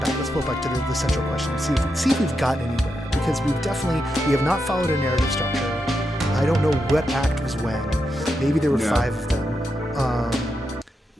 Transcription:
Already playing: fingered electric bass D2, grand piano C3 C4 D4 E4 G4 B4, tonewheel organ C4 E5 B5 D6
0.04 grand piano C4 D4 D#4 G4 A4, snare, clap, closed hi-hat
0.09 horn section G4, grand piano E5
0.41 horn section F4, closed hi-hat
0.75 fingered electric bass C#2, horn section E4, closed hi-hat
1.05 fingered electric bass D2, grand piano D3 F3 C4 D4 E4, tonewheel organ E5, kick, closed hi-hat
1.09 horn section A3 C4 E4, grand piano A4, tonewheel organ D5
1.43 closed hi-hat
1.76 fingered electric bass E2, kick, closed hi-hat
2.09 fingered electric bass E2, grand piano E3 C4 D4 E4 G#4 B4, tonewheel organ G#5, snare, clap, closed hi-hat
2.13 tonewheel organ E5
2.46 closed hi-hat
2.79 fingered electric bass G#1, kick, closed hi-hat
3.11 fingered electric bass A1, grand piano A2 C4 E4 G4 A4, tonewheel organ A4 G5 B5, kick, closed hi-hat
3.15 horn section E4 G4 C5, grand piano A#4
3.21 grand piano B5
3.48 horn section B4, closed hi-hat
3.82 fingered electric bass B1, horn section A4, closed hi-hat
4.13 grand piano C4 E4 G4 A4 D5, snare, clap, closed hi-hat
4.18 horn section A4
4.50 horn section B4, closed hi-hat
4.83 fingered electric bass F#1, closed hi-hat
4.88 horn section C5
5.16 fingered electric bass G1, grand piano G2 C4 D4 F4 G4, tonewheel organ G4 D5 F5 C6, kick, snare
5.20 horn section F4 D5, grand piano C5
5.54 horn section D5, snare
5.88 fingered electric bass A1, horn section D5, snare
6.19 fingered electric bass G1, grand piano G2 C4 D4 F4 G4 G#4, horn section F4 A4, clap, mid tom
6.24 tonewheel organ A4 G5, horn section C5
6.30 grand piano A4
6.38 mid tom
6.55 mid tom
6.72 floor tom
6.89 fingered electric bass B1, floor tom
7.08 snare
7.22 fingered electric bass C2, grand piano E3 A3 D4 D5, french horn section E3 A3 C4 D4, kick, closed hi-hat
7.26 tonewheel organ C4 E4 G4 A4 D5
7.58 closed hi-hat
7.73 grand piano C5
7.91 fingered electric bass D2, grand piano C5, kick, closed hi-hat
8.19 grand piano A#4
8.25 fingered electric bass E2, grand piano G#3 B3 D4 B4, french horn section G#3 B3, snare, clap, closed hi-hat
8.30 tonewheel organ B3 D4 G#4
8.63 closed hi-hat
8.76 grand piano A4
8.93 fingered electric bass G#1, grand piano B4, kick, closed hi-hat
9.29 fingered electric bass A1, grand piano G3 B3 C4 D4, french horn section G3 D4 B4, tonewheel organ A3 E4 G4 B4, kick, closed hi-hat
9.65 closed hi-hat
9.79 grand piano A4
9.98 fingered electric bass B1, closed hi-hat
10.32 grand piano G3 B3 C4 D4, snare, clap, closed hi-hat
10.69 closed hi-hat

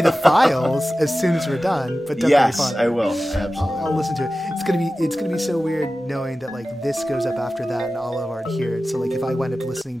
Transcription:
Already playing: marimba F4 C5 D5, ocarina E5
0.24 marimba C5
0.56 marimba E3, ocarina E5
0.73 marimba A4
1.05 marimba B3, ocarina E5
1.22 marimba C5
1.39 marimba E3
1.55 ocarina B4
1.72 marimba C4
1.88 marimba G4 A4
2.21 marimba G4
2.54 marimba G3
2.70 marimba C5
3.03 marimba D4, ocarina D5
3.20 marimba E5
3.36 marimba G3
3.54 ocarina G5
3.69 marimba C5
3.86 marimba E3 A4
4.18 marimba G4
4.51 marimba G3
4.68 marimba C5
5.01 marimba D4, ocarina B4
5.17 marimba E5
5.33 marimba G3
5.66 marimba A5
5.82 marimba C4 F5
6.16 marimba E5
6.48 marimba A3
6.65 marimba D5, ocarina D5
6.82 ocarina E5
6.97 marimba E4
7.14 marimba F4
7.30 marimba A3
7.63 marimba F4
7.80 marimba C5 D5
8.12 marimba C5
8.45 marimba E3, ocarina A4
8.51 ocarina G4
8.62 marimba A4
8.95 marimba B3
9.11 marimba C5
9.28 marimba E3
9.60 marimba C5
9.77 marimba G4 A4

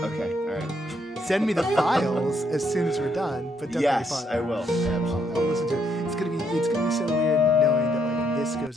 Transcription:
Already playing: nylon-string guitar D#3, twelve-string acoustic guitar A#4
0.18 nylon-string guitar A#3
0.55 nylon-string guitar D#3
0.61 twelve-string acoustic guitar F#4
0.69 twelve-string acoustic guitar F4
0.91 nylon-string guitar A#3
1.16 twelve-string acoustic guitar F#4
1.26 nylon-string guitar D#4
1.61 nylon-string guitar B2, twelve-string acoustic guitar G#4
1.94 nylon-string guitar F#3
2.29 nylon-string guitar D#4
2.63 nylon-string guitar F#4
2.97 nylon-string guitar D#4
3.31 nylon-string guitar F#4
3.66 nylon-string guitar D#4
3.99 nylon-string guitar F#4
4.34 nylon-string guitar A#2
4.67 cello F3, nylon-string guitar F3, twelve-string acoustic guitar A#4
5.02 nylon-string guitar D4
5.34 cello F#3, nylon-string guitar F4, twelve-string acoustic guitar A#4
5.69 cello F3, nylon-string guitar D4, twelve-string acoustic guitar G#4
6.05 nylon-string guitar F4
6.37 cello F3, nylon-string guitar D4, twelve-string acoustic guitar A#4
6.73 cello A#3, nylon-string guitar F4, twelve-string acoustic guitar D5
7.07 nylon-string guitar D#3, cello A#3, twelve-string acoustic guitar D#5
7.46 nylon-string guitar A#3
7.81 nylon-string guitar C#4
8.18 nylon-string guitar A#4
8.54 nylon-string guitar F#4

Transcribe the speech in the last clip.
Okay, all right. Send me the files as soon as we're done. But don't yes, I will. I absolutely. I'll, I'll will. listen to it. It's gonna be it's gonna be so weird knowing that like this goes